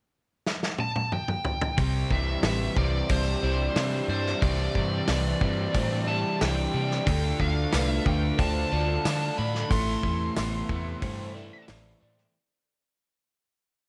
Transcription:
0.46 snare
0.63 snare
0.79 A5, high tom
0.96 high tom
1.12 G5, mid tom
1.28 mid tom
1.45 floor tom
1.61 floor tom
1.76 C2 C3 G3 C4 G4 D5 E5 G5, kick, open hi-hat
1.80 C4
2.11 C2 E3 E5, kick
2.43 A1 E3 G3 B4, snare, open hi-hat
2.75 C2 C3 E3 G3 C4 D5, kick
3.09 C2 G3 D4 C5, kick, open hi-hat
3.43 C2 G3 E4 D5
3.76 C3 E3 D4, snare, open hi-hat
4.08 G2 G3 D4 C5 D5
4.27 snare
4.41 C2 C3 G3 C4 G4 D5, kick, open hi-hat
4.75 G2 E3, kick
5.07 C2 E3 G3 B4, snare, open hi-hat
5.41 G2 C3 E3 G3 C4, kick
5.73 A2 G3 D4 C5, kick, open hi-hat
6.06 G3 E4 D5 A5
6.40 C2 E3 D4 G5, snare, open hi-hat
6.73 C3 G3 D4 D5
6.91 snare
7.06 D2 D3 A3 D4 F4 A4 F5 G5, kick, open hi-hat
7.39 D2 D3 A3 F5, kick
7.72 C2 D3 A3 B4, snare, open hi-hat, tambourine
7.89 E5
8.04 D2 D3 A3 D4 G5, kick
8.38 D2 A3 D4 C5 A5, kick, open hi-hat
8.72 D2 A3 F4 D5
9.05 D3 D4, snare, open hi-hat, tambourine
9.37 A2 A3 D4 D5 B5
9.55 snare
9.69 A1 A2 C3 E3 A3 E4 A4 E5 C6, kick, open hi-hat
10.03 E2 E3, kick
10.36 A1 E3 A3 B3, snare, open hi-hat, tambourine
10.69 E2 A2 E3 A3, kick
11.02 G2 A3 C4 C5, kick, open hi-hat
11.35 A3 E4 D5
11.68 A1 E3 C4, snare, open hi-hat, tambourine
12.00 A2 A3 C4 D5
12.18 snare

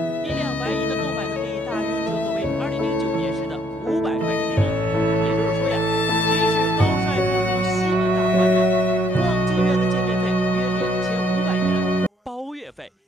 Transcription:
Already playing: B2 E3 B3 E4 G#4 E5
0.28 C#2 D#5
0.65 A3 E4 A4
0.99 E3 A4
1.36 C#5
1.71 A3 E4 A4 D#5
2.06 E3 A4 E5
2.42 C#2 C#5
2.79 A3 E4 A4
3.14 E3 A4
3.86 A3 E4 A4
4.21 E3 A4 D#5
4.57 A1 E3 A4 C#5
4.94 A3 E4 A4
5.72 E3 A4 A5
6.08 A3 E4 A4
6.80 A1 F#3 F#4 F#5
7.17 F#3 F#4 C#5
7.92 E5
8.33 F#3 F#4 C#5
9.13 B1 F#3 F#4 D#5
9.57 F#3 F#4 B4
10.80 F#3 F#4 B4
11.61 F#2
12.02 F#3 F#4 B4

